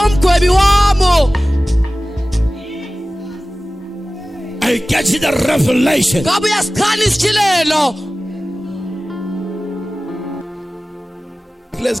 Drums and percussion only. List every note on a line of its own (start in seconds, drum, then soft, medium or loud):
0.37 shaker medium
0.54 kick medium
1.02 shaker medium
1.35 cross-stick medium
1.67 kick medium
1.67 shaker medium
2.17 kick medium
2.32 shaker medium
7.06 low conga medium